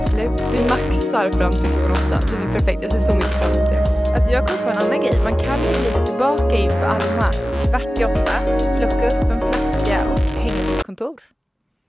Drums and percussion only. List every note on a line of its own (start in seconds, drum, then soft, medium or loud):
0.06 kick loud
0.06 closed hi-hat medium
0.38 closed hi-hat medium
0.58 snare soft
0.58 closed hi-hat soft
0.70 clap loud
1.01 open hi-hat medium
1.33 closed hi-hat medium
1.52 closed hi-hat medium
1.55 closed hi-hat medium
1.58 closed hi-hat soft
1.61 snare soft
1.61 closed hi-hat soft
1.64 closed hi-hat soft
1.69 closed hi-hat soft
1.74 closed hi-hat soft
1.79 closed hi-hat soft
1.96 clap loud
1.96 closed hi-hat medium
2.15 kick loud
2.15 closed hi-hat medium
2.21 closed hi-hat medium
2.27 open hi-hat medium
2.59 kick loud
2.59 closed hi-hat medium
2.91 closed hi-hat medium
3.10 kick medium
3.10 snare soft
3.10 closed hi-hat soft
3.22 clap loud
3.22 closed hi-hat medium
3.33 clap loud
3.43 clap medium
3.54 open hi-hat medium
3.85 kick medium
3.85 closed hi-hat medium
4.05 closed hi-hat medium
4.17 kick loud
4.49 clap loud
4.49 closed hi-hat medium
4.68 closed hi-hat soft
4.74 closed hi-hat medium
4.80 open hi-hat medium
5.12 kick loud
5.12 closed hi-hat medium
5.43 closed hi-hat medium
5.63 snare soft
5.63 closed hi-hat soft
5.75 clap loud
5.75 closed hi-hat medium
6.06 open hi-hat medium
6.38 closed hi-hat medium
6.57 closed hi-hat medium
6.70 snare soft
7.01 clap loud
7.01 closed hi-hat medium
7.21 kick loud
7.21 closed hi-hat soft
7.26 closed hi-hat medium
7.33 open hi-hat medium
7.64 kick loud
7.64 closed hi-hat medium
7.96 closed hi-hat medium
8.15 kick medium
8.15 snare soft
8.15 closed hi-hat soft
8.27 clap loud
8.27 closed hi-hat medium
8.59 open hi-hat medium
8.90 closed hi-hat medium
9.10 closed hi-hat medium
9.22 kick loud
9.54 clap loud
9.54 closed hi-hat medium
9.73 closed hi-hat soft
9.79 closed hi-hat medium
9.85 open hi-hat medium
10.17 kick loud
10.17 closed hi-hat medium
10.49 closed hi-hat medium
10.68 snare soft
10.68 closed hi-hat soft